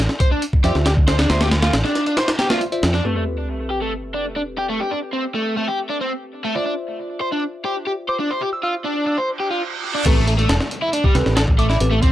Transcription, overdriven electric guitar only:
0.20 0.27 C5 medium
0.31 0.42 D4 loud
0.64 0.75 G4 loud
0.86 0.90 G4 medium
1.08 1.15 C5 medium
1.19 1.29 D4 loud
1.30 1.40 C5 medium
1.41 1.48 G4 loud
1.63 1.73 F4 medium
1.85 2.05 D4 medium
2.07 2.17 D4 medium
2.17 2.28 C5 medium
2.39 2.46 G4 medium
2.50 2.61 F4 medium
2.94 3.04 D4 loud
3.05 3.15 A3 medium
3.16 3.23 A3 medium
3.71 3.78 G4 medium
3.82 3.92 A3 medium
4.14 4.25 D4 medium
4.36 4.40 D4 medium
4.58 4.65 G4 medium
4.69 4.79 A3 medium
4.80 4.91 G4 medium
4.91 4.98 D4 medium
5.13 5.23 C4 medium
5.35 5.56 A3 medium
5.57 5.67 A3 medium
5.68 5.78 G4 medium
5.89 5.96 D4 medium
6.01 6.11 C4 medium
6.44 6.55 A3 medium
6.55 6.65 D4 medium
6.66 6.73 D4 medium
7.21 7.28 C5 medium
7.32 7.42 D4 medium
7.65 7.75 G4 medium
7.87 7.91 G4 medium
8.09 8.16 C5 medium
8.19 8.30 D4 medium
8.30 8.41 C5 medium
8.41 8.48 G4 medium
8.63 8.74 F4 medium
8.85 9.06 D4 medium
9.07 9.17 D4 medium
9.18 9.29 C5 medium
9.40 9.47 G4 medium
9.51 9.61 F4 medium
9.95 10.05 D4 medium
10.06 10.26 A3 medium
10.27 10.32 A3 medium
10.38 10.49 A3 medium
10.49 10.53 A4 medium
10.82 10.89 E4 medium
10.93 11.03 D4 medium
11.04 11.14 G3 medium
11.37 11.41 A4 medium
11.59 11.66 A3 medium
11.70 11.77 E4 loud
11.92 11.99 A3 medium
12.03 12.10 C4 medium

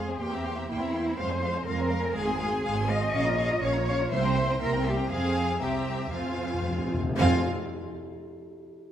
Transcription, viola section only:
0.09 0.21 C4 soft
0.21 0.32 A#3 soft
0.34 0.46 C4 soft
0.46 0.58 A#3 soft
0.56 0.69 C4 soft
0.68 0.80 A#3 soft
0.81 0.94 C4 soft
0.94 1.06 A#3 soft
1.06 1.18 C4 soft
1.18 1.29 G#3 soft
1.30 1.42 C4 soft
1.43 1.55 G#3 soft
1.55 1.67 C4 soft
1.68 1.79 G#3 medium
1.80 1.91 C4 soft
1.91 2.03 G#3 soft
2.03 2.15 C4 soft
2.15 2.26 G#3 medium
2.27 2.39 C4 soft
2.39 2.52 G#3 soft
2.52 2.64 C4 medium
2.64 2.76 G#3 medium
2.78 2.90 C4 medium
2.90 3.02 G#3 soft
3.02 3.15 C4 medium
3.14 3.25 C#4 medium
3.27 3.39 F4 soft
3.39 3.51 C#4 medium
3.51 3.63 F4 medium
3.64 3.75 C#4 medium
3.76 3.88 F4 medium
3.89 4.00 C#4 medium
4.01 4.13 F4 soft
4.13 4.24 A#3 medium
4.26 4.38 C4 soft
4.37 4.49 A#3 soft
4.50 4.62 C4 soft
4.63 4.73 A#3 medium
4.75 4.87 C4 soft
4.87 4.99 A#3 soft
4.99 5.10 C4 soft
5.12 5.58 C4 medium
5.62 6.12 C4 medium
6.13 6.96 C4 soft
7.19 7.47 C4 medium

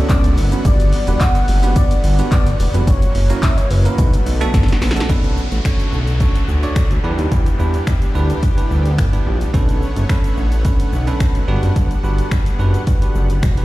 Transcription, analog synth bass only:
0.09 0.39 C#2 medium
0.37 0.55 F#1 medium
0.65 0.92 G1 loud
1.08 1.16 E1 medium
1.48 1.76 F#1 medium
2.04 2.22 G1 medium
2.46 2.55 G1 medium
2.59 2.69 E1 loud
2.74 2.83 F1 loud
2.87 3.05 F#1 loud
3.15 3.33 F#1 loud
3.70 3.88 F#1 medium
3.98 4.16 B1 loud
4.26 4.44 B1 medium
4.54 4.72 F#1 loud
4.82 5.00 A#1 loud
5.09 5.37 B1 loud
5.52 5.60 A1 medium
5.93 6.20 B1 medium
6.48 6.66 D2 medium
6.91 6.99 D2 medium
7.04 7.13 E2 loud
7.19 7.27 D#2 medium
7.32 7.50 E2 loud
7.59 7.77 E2 loud
8.15 8.33 D2 medium
8.71 9.00 D2 medium
8.98 9.16 G1 loud
9.26 9.44 A#1 loud
9.54 9.82 B1 loud
9.96 10.05 F#1 medium
10.37 10.65 A1 medium
10.93 11.11 B1 medium
11.35 11.44 B1 medium
11.48 11.58 G1 loud
11.63 11.71 F#1 medium
11.76 11.94 G1 loud
12.04 12.22 G1 medium
12.59 12.77 F#1 medium
13.15 13.44 F#1 medium
13.43 13.64 E1 loud

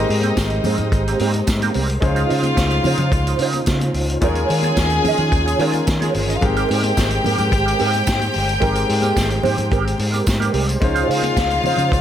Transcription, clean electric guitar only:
0.09 muted clean electric guitar stroke medium
0.23 0.39 A#3 medium
0.23 0.38 C4 medium
0.23 0.38 G4 medium
0.51 muted clean electric guitar stroke medium
0.65 0.84 A#3 medium
0.65 0.78 C4 medium
0.65 0.78 G#4 loud
0.78 muted clean electric guitar stroke soft
0.94 muted clean electric guitar stroke soft
1.08 1.19 A#3 medium
1.08 1.20 C4 medium
1.08 1.21 G4 medium
1.21 1.39 A#3 medium
1.21 1.33 C4 loud
1.21 1.32 G4 loud
1.33 muted clean electric guitar stroke soft
1.47 muted clean electric guitar stroke soft
1.63 1.73 A#3 medium
1.63 1.74 C4 medium
1.63 1.75 G4 medium
1.74 1.89 A#3 medium
1.74 1.89 C4 medium
1.74 1.87 G4 medium
1.88 muted clean electric guitar stroke soft
2.02 muted clean electric guitar stroke soft
2.15 2.28 D#4 medium
2.15 2.30 F4 medium
2.15 2.31 C5 medium
2.29 2.44 D#4 medium
2.29 2.45 F4 medium
2.29 2.43 C5 medium
2.57 muted clean electric guitar stroke soft
2.71 muted clean electric guitar stroke soft
2.84 2.99 D#4 loud
2.84 2.98 F4 medium
2.84 2.97 C5 medium
2.98 3.12 D#4 medium
2.98 3.12 F4 medium
2.98 3.13 C5 medium
3.13 muted clean electric guitar stroke soft
3.27 3.40 D#4 medium
3.27 3.41 F4 medium
3.27 3.41 C5 medium
3.41 3.59 D#4 loud
3.41 3.54 F4 medium
3.41 3.52 C5 loud
3.54 muted clean electric guitar stroke medium
3.67 muted clean electric guitar stroke soft
3.82 muted clean electric guitar stroke soft
4.09 muted clean electric guitar stroke soft
4.22 4.48 F4 medium
4.22 4.48 G#4 medium
4.22 4.48 C#5 medium
4.50 muted clean electric guitar stroke soft
4.64 4.79 F4 medium
4.64 4.79 G#4 medium
4.64 4.78 C#5 medium
4.92 muted clean electric guitar stroke soft
5.06 5.24 F4 medium
5.06 5.20 G#4 medium
5.06 5.19 D#5 medium
5.19 muted clean electric guitar stroke soft
5.33 muted clean electric guitar stroke soft
5.46 5.58 F4 medium
5.46 5.59 G#4 medium
5.46 5.60 C#5 medium
5.59 5.78 F4 medium
5.59 5.73 G#4 medium
5.59 5.72 C#5 loud
5.73 muted clean electric guitar stroke medium
5.87 muted clean electric guitar stroke soft
6.00 6.13 F4 medium
6.00 6.14 G#4 medium
6.00 6.15 C#5 medium
6.15 muted clean electric guitar stroke soft
6.28 muted clean electric guitar stroke soft
6.42 muted clean electric guitar stroke soft
6.57 6.70 C4 medium
6.57 6.71 G4 medium
6.57 6.71 A#4 medium
6.71 6.85 C4 medium
6.71 6.85 G4 medium
6.71 6.83 A#4 medium
6.85 muted clean electric guitar stroke medium
6.98 muted clean electric guitar stroke soft
7.12 muted clean electric guitar stroke soft
7.25 7.39 C4 medium
7.25 7.39 G4 medium
7.25 7.37 A#4 medium
7.38 7.51 C4 medium
7.38 7.52 G4 soft
7.38 7.52 A#4 medium
7.52 muted clean electric guitar stroke soft
7.66 7.78 C4 medium
7.66 7.78 G4 medium
7.66 7.80 A#4 medium
7.79 7.98 C4 loud
7.79 7.92 G4 loud
7.79 7.91 A#4 medium
7.92 muted clean electric guitar stroke soft
8.07 muted clean electric guitar stroke soft
8.19 muted clean electric guitar stroke medium
8.47 muted clean electric guitar stroke soft
8.60 8.86 C4 medium
8.60 8.87 G4 medium
8.60 8.87 A#4 medium
8.88 muted clean electric guitar stroke soft
9.02 9.18 C4 medium
9.02 9.18 G4 medium
9.02 9.17 A#4 medium
9.30 muted clean electric guitar stroke soft
9.42 9.62 C4 medium
9.42 9.58 G4 medium
9.42 9.56 C5 loud
9.57 muted clean electric guitar stroke medium
9.71 9.90 C4 loud
9.71 9.86 G4 medium
9.71 9.85 A#4 loud
9.87 muted clean electric guitar stroke soft
10.00 muted clean electric guitar stroke soft
10.12 10.26 C4 medium
10.12 10.26 G4 medium
10.12 10.27 A#4 medium
10.27 muted clean electric guitar stroke soft
10.40 10.52 C4 medium
10.40 10.53 G4 medium
10.40 10.54 A#4 medium
10.53 10.68 C4 medium
10.53 10.68 G4 medium
10.53 10.67 A#4 medium
10.68 muted clean electric guitar stroke medium
10.81 muted clean electric guitar stroke soft
10.94 11.07 D#4 medium
10.94 11.08 F4 medium
10.94 11.09 C5 loud
11.09 11.23 D#4 medium
11.09 11.24 F4 medium
11.09 11.23 C5 medium
11.37 muted clean electric guitar stroke soft
11.52 muted clean electric guitar stroke soft
11.65 11.78 D#4 medium
11.65 11.77 F4 loud
11.65 11.77 C5 medium
11.78 11.91 D#4 soft
11.78 11.92 F4 medium
11.78 11.92 C5 medium
11.93 muted clean electric guitar stroke soft

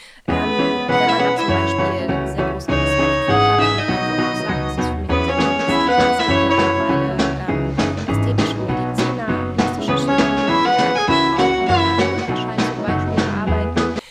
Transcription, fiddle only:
0.30 0.86 B4 medium
0.90 1.10 F#5 loud
1.09 1.21 E5 loud
1.20 1.37 F#5 loud
1.38 1.52 E5 medium
1.50 1.99 C#5 medium
2.69 3.31 C#5 loud
3.30 3.60 F#5 loud
3.60 3.80 E5 loud
3.78 4.79 D#5 medium
5.10 5.31 B4 medium
5.29 5.72 C#5 medium
5.70 5.87 E5 medium
5.88 6.21 F#5 loud
6.20 6.32 E5 medium
6.31 6.49 C#5 loud
6.50 7.05 C#5 medium
9.88 9.96 B4 medium
10.07 10.49 C#5 medium
10.47 10.67 E5 medium
10.65 10.97 F#5 loud
10.95 11.07 G#5 medium
11.09 11.36 E5 loud
11.38 11.66 F#5 medium
11.68 12.01 E5 medium
12.00 12.23 F#5 medium

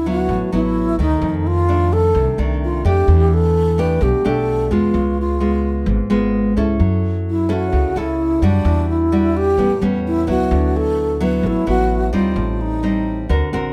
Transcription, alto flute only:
0.10 0.51 F#4 medium
0.54 0.97 E4 medium
1.01 1.49 D#4 medium
1.47 1.94 F4 loud
1.93 2.39 A4 loud
2.64 2.85 F4 medium
2.87 3.35 G4 medium
3.34 3.81 A4 loud
3.80 4.04 B4 medium
4.02 4.27 G4 medium
4.26 4.74 A4 medium
4.73 5.18 F4 medium
5.21 5.85 F4 medium
7.30 7.54 E4 medium
7.53 8.00 F#4 medium
7.98 8.46 E4 medium
8.44 8.89 D4 medium
8.90 9.38 E4 medium
9.37 9.82 G4 loud
10.07 10.27 E4 medium
10.30 10.78 F#4 medium
10.77 11.25 A4 loud
11.23 11.48 B4 medium
11.47 11.68 E4 medium
11.69 12.11 F#4 loud
12.15 12.63 F4 medium
12.61 13.30 D#4 medium

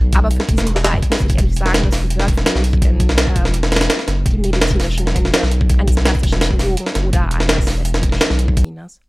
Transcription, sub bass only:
0.00 0.38 B1 loud
0.49 1.01 E1 medium
1.21 1.37 F#1 loud
1.38 1.91 E1 loud
1.92 2.45 E1 loud
2.55 3.26 B1 loud
3.36 3.88 E1 loud
4.08 4.24 F#1 loud
4.26 4.78 E1 loud
4.80 5.32 E1 loud
5.43 6.13 B1 loud
6.23 6.76 E1 loud
6.95 7.12 F#1 loud
7.13 7.66 E1 loud
7.67 8.20 E1 loud
8.30 8.64 B1 loud

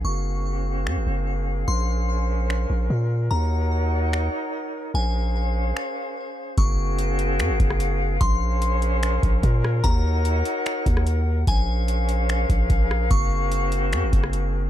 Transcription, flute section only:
0.05 1.66 C4 medium
0.05 1.66 F#4 medium
0.05 3.28 G#4 medium
0.05 6.28 A#4 medium
0.05 3.28 F5 medium
1.68 3.03 C#4 medium
1.68 3.01 C5 medium
3.31 4.93 D#4 medium
3.31 4.67 F#4 medium
3.31 4.93 C#5 medium
3.31 4.70 F#5 medium
4.94 6.56 C#4 medium
4.94 6.56 G#4 medium
4.94 6.56 C5 medium
4.94 6.56 F5 medium
6.58 8.19 C4 medium
6.58 8.19 F#4 medium
6.58 8.19 G#4 medium
6.58 8.19 A#4 medium
6.58 9.81 F5 medium
8.21 9.83 C#4 medium
8.21 9.83 G#4 medium
8.21 11.44 A#4 medium
8.21 9.83 C5 medium
9.84 11.23 D#4 medium
9.84 11.46 F#4 medium
9.84 11.16 C#5 medium
9.84 11.46 F#5 medium
11.47 13.09 C#4 medium
11.47 14.70 G#4 medium
11.47 14.70 A#4 medium
11.47 13.09 C5 medium
11.47 14.51 F5 medium
13.11 14.70 C4 medium
13.11 14.70 F#4 medium

